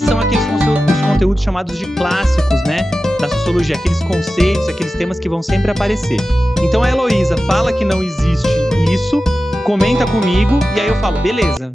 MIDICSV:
0, 0, Header, 1, 4, 480
1, 0, Start_track
1, 0, Key_signature, 1, "major"
1, 0, Tempo, 270270
1, 126, Time_signature, 4, 2, 24, 8
1, 20550, End_track
2, 0, Start_track
2, 0, Title_t, "Steel-string acoustic guitar"
2, 0, Program_c, 0, 25
2, 132, Note_on_c, 0, 43, 100
2, 591, Note_on_c, 0, 55, 97
2, 597, Note_on_c, 0, 59, 90
2, 612, Note_on_c, 0, 62, 93
2, 619, Note_on_c, 0, 67, 96
2, 835, Note_off_c, 0, 67, 0
2, 851, Note_off_c, 0, 55, 0
2, 854, Note_off_c, 0, 59, 0
2, 856, Note_on_c, 0, 67, 60
2, 862, Note_off_c, 0, 62, 0
2, 890, Note_on_c, 0, 62, 55
2, 1048, Note_off_c, 0, 43, 0
2, 1074, Note_off_c, 0, 67, 0
2, 1074, Note_on_c, 0, 50, 97
2, 1091, Note_off_c, 0, 62, 0
2, 1557, Note_on_c, 0, 55, 95
2, 1579, Note_on_c, 0, 59, 97
2, 1588, Note_on_c, 0, 62, 97
2, 1594, Note_on_c, 0, 67, 107
2, 2001, Note_off_c, 0, 50, 0
2, 2024, Note_off_c, 0, 55, 0
2, 2034, Note_off_c, 0, 59, 0
2, 2039, Note_off_c, 0, 62, 0
2, 2042, Note_off_c, 0, 67, 0
2, 3001, Note_on_c, 0, 71, 81
2, 3261, Note_on_c, 0, 62, 67
2, 3262, Note_off_c, 0, 71, 0
2, 3481, Note_off_c, 0, 62, 0
2, 3494, Note_on_c, 0, 67, 85
2, 3743, Note_on_c, 0, 71, 97
2, 3749, Note_off_c, 0, 67, 0
2, 3958, Note_off_c, 0, 71, 0
2, 3958, Note_on_c, 0, 72, 84
2, 4233, Note_off_c, 0, 72, 0
2, 4233, Note_on_c, 0, 74, 86
2, 4442, Note_off_c, 0, 74, 0
2, 4449, Note_on_c, 0, 76, 90
2, 4704, Note_off_c, 0, 76, 0
2, 4711, Note_on_c, 0, 78, 102
2, 4929, Note_off_c, 0, 78, 0
2, 4939, Note_on_c, 0, 76, 87
2, 5185, Note_off_c, 0, 76, 0
2, 5192, Note_on_c, 0, 74, 97
2, 5394, Note_off_c, 0, 74, 0
2, 5401, Note_on_c, 0, 72, 90
2, 5663, Note_off_c, 0, 72, 0
2, 5670, Note_on_c, 0, 71, 97
2, 5884, Note_off_c, 0, 71, 0
2, 5884, Note_on_c, 0, 73, 93
2, 6143, Note_on_c, 0, 69, 78
2, 6147, Note_off_c, 0, 73, 0
2, 6366, Note_off_c, 0, 69, 0
2, 6377, Note_on_c, 0, 67, 75
2, 6634, Note_off_c, 0, 67, 0
2, 6646, Note_on_c, 0, 71, 97
2, 6855, Note_off_c, 0, 71, 0
2, 6862, Note_on_c, 0, 73, 96
2, 7109, Note_off_c, 0, 73, 0
2, 7116, Note_on_c, 0, 64, 68
2, 7325, Note_on_c, 0, 69, 89
2, 7333, Note_off_c, 0, 64, 0
2, 7585, Note_on_c, 0, 73, 96
2, 7588, Note_off_c, 0, 69, 0
2, 7808, Note_off_c, 0, 73, 0
2, 7815, Note_on_c, 0, 74, 103
2, 8068, Note_off_c, 0, 74, 0
2, 8075, Note_on_c, 0, 72, 94
2, 8307, Note_off_c, 0, 72, 0
2, 8307, Note_on_c, 0, 71, 80
2, 8556, Note_on_c, 0, 69, 92
2, 8559, Note_off_c, 0, 71, 0
2, 9007, Note_off_c, 0, 69, 0
2, 9752, Note_on_c, 0, 67, 80
2, 10195, Note_off_c, 0, 67, 0
2, 10235, Note_on_c, 0, 71, 93
2, 10676, Note_off_c, 0, 71, 0
2, 10713, Note_on_c, 0, 70, 82
2, 10962, Note_off_c, 0, 70, 0
2, 10981, Note_on_c, 0, 71, 106
2, 11623, Note_off_c, 0, 71, 0
2, 11663, Note_on_c, 0, 72, 104
2, 12143, Note_on_c, 0, 67, 65
2, 12352, Note_off_c, 0, 72, 0
2, 12589, Note_off_c, 0, 67, 0
2, 12609, Note_on_c, 0, 72, 110
2, 13061, Note_off_c, 0, 72, 0
2, 13089, Note_on_c, 0, 70, 88
2, 13327, Note_off_c, 0, 70, 0
2, 13334, Note_on_c, 0, 72, 105
2, 13996, Note_off_c, 0, 72, 0
2, 14054, Note_on_c, 0, 74, 108
2, 14533, Note_on_c, 0, 69, 66
2, 14745, Note_off_c, 0, 74, 0
2, 14981, Note_off_c, 0, 69, 0
2, 14993, Note_on_c, 0, 72, 101
2, 15450, Note_off_c, 0, 72, 0
2, 15473, Note_on_c, 0, 70, 86
2, 15735, Note_off_c, 0, 70, 0
2, 15742, Note_on_c, 0, 71, 87
2, 16398, Note_off_c, 0, 71, 0
2, 16444, Note_on_c, 0, 71, 80
2, 16922, Note_on_c, 0, 67, 66
2, 17137, Note_off_c, 0, 71, 0
2, 17373, Note_off_c, 0, 67, 0
2, 17417, Note_on_c, 0, 71, 96
2, 17861, Note_off_c, 0, 71, 0
2, 17881, Note_on_c, 0, 70, 83
2, 18139, Note_off_c, 0, 70, 0
2, 18156, Note_on_c, 0, 71, 91
2, 18803, Note_off_c, 0, 71, 0
2, 18845, Note_on_c, 0, 74, 100
2, 19535, Note_off_c, 0, 74, 0
2, 20281, Note_on_c, 0, 74, 93
2, 20533, Note_off_c, 0, 74, 0
2, 20550, End_track
3, 0, Start_track
3, 0, Title_t, "Five-string banjo"
3, 0, Program_c, 1, 105
3, 0, Note_on_c, 1, 62, 61
3, 138, Note_on_c, 1, 74, 96
3, 371, Note_off_c, 1, 74, 0
3, 378, Note_on_c, 1, 71, 93
3, 610, Note_off_c, 1, 71, 0
3, 621, Note_on_c, 1, 69, 89
3, 860, Note_off_c, 1, 62, 0
3, 867, Note_on_c, 1, 62, 57
3, 1079, Note_on_c, 1, 67, 98
3, 1110, Note_off_c, 1, 69, 0
3, 1342, Note_on_c, 1, 74, 98
3, 1354, Note_off_c, 1, 67, 0
3, 1526, Note_off_c, 1, 62, 0
3, 1551, Note_off_c, 1, 74, 0
3, 1564, Note_on_c, 1, 79, 105
3, 1826, Note_on_c, 1, 67, 66
3, 2015, Note_off_c, 1, 79, 0
3, 2049, Note_off_c, 1, 67, 0
3, 17405, Note_on_c, 1, 55, 72
3, 17672, Note_on_c, 1, 52, 61
3, 17887, Note_on_c, 1, 59, 57
3, 18139, Note_off_c, 1, 55, 0
3, 18146, Note_on_c, 1, 55, 68
3, 18326, Note_off_c, 1, 52, 0
3, 18346, Note_off_c, 1, 59, 0
3, 18368, Note_on_c, 1, 59, 68
3, 18622, Note_off_c, 1, 55, 0
3, 18630, Note_on_c, 1, 55, 57
3, 18823, Note_off_c, 1, 59, 0
3, 18844, Note_on_c, 1, 59, 62
3, 19107, Note_on_c, 1, 64, 64
3, 19304, Note_off_c, 1, 59, 0
3, 19325, Note_on_c, 1, 59, 65
3, 19327, Note_off_c, 1, 64, 0
3, 19588, Note_on_c, 1, 62, 62
3, 19802, Note_off_c, 1, 55, 0
3, 19809, Note_on_c, 1, 55, 57
3, 20014, Note_off_c, 1, 59, 0
3, 20067, Note_on_c, 1, 59, 54
3, 20241, Note_off_c, 1, 62, 0
3, 20256, Note_off_c, 1, 55, 0
3, 20277, Note_on_c, 1, 55, 70
3, 20550, Note_off_c, 1, 55, 0
3, 20550, Note_off_c, 1, 59, 0
3, 20550, End_track
4, 0, Start_track
4, 0, Title_t, "Upright bass"
4, 0, Program_c, 2, 32
4, 118, Note_on_c, 2, 31, 106
4, 712, Note_off_c, 2, 31, 0
4, 1066, Note_on_c, 2, 38, 83
4, 1664, Note_off_c, 2, 38, 0
4, 2035, Note_on_c, 2, 31, 96
4, 2632, Note_off_c, 2, 31, 0
4, 2995, Note_on_c, 2, 38, 80
4, 3593, Note_off_c, 2, 38, 0
4, 3964, Note_on_c, 2, 36, 90
4, 4560, Note_off_c, 2, 36, 0
4, 4933, Note_on_c, 2, 31, 84
4, 5526, Note_off_c, 2, 31, 0
4, 5893, Note_on_c, 2, 33, 93
4, 6486, Note_off_c, 2, 33, 0
4, 6850, Note_on_c, 2, 40, 83
4, 7445, Note_off_c, 2, 40, 0
4, 7814, Note_on_c, 2, 38, 103
4, 8407, Note_off_c, 2, 38, 0
4, 8778, Note_on_c, 2, 38, 88
4, 9370, Note_off_c, 2, 38, 0
4, 9738, Note_on_c, 2, 31, 94
4, 10035, Note_off_c, 2, 31, 0
4, 10216, Note_on_c, 2, 31, 88
4, 10628, Note_off_c, 2, 31, 0
4, 10704, Note_on_c, 2, 33, 80
4, 11112, Note_off_c, 2, 33, 0
4, 11179, Note_on_c, 2, 35, 86
4, 11589, Note_off_c, 2, 35, 0
4, 11653, Note_on_c, 2, 36, 102
4, 12245, Note_off_c, 2, 36, 0
4, 12609, Note_on_c, 2, 35, 82
4, 13022, Note_off_c, 2, 35, 0
4, 13084, Note_on_c, 2, 36, 87
4, 13499, Note_off_c, 2, 36, 0
4, 13575, Note_on_c, 2, 38, 101
4, 14165, Note_off_c, 2, 38, 0
4, 14536, Note_on_c, 2, 35, 86
4, 14944, Note_off_c, 2, 35, 0
4, 15010, Note_on_c, 2, 33, 83
4, 15420, Note_off_c, 2, 33, 0
4, 15495, Note_on_c, 2, 31, 102
4, 16084, Note_off_c, 2, 31, 0
4, 16444, Note_on_c, 2, 38, 84
4, 17036, Note_off_c, 2, 38, 0
4, 17398, Note_on_c, 2, 28, 98
4, 17990, Note_off_c, 2, 28, 0
4, 18353, Note_on_c, 2, 35, 79
4, 18947, Note_off_c, 2, 35, 0
4, 19313, Note_on_c, 2, 31, 101
4, 19906, Note_off_c, 2, 31, 0
4, 20281, Note_on_c, 2, 38, 77
4, 20550, Note_off_c, 2, 38, 0
4, 20550, End_track
0, 0, End_of_file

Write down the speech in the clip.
são aqueles os conteúdos chamados de clássicos, né, da sociologia, aqueles conceitos, aqueles temas que vão sempre aparecer. Então a Heloísa fala que não existe isso, comenta comigo, e aí eu falo, beleza,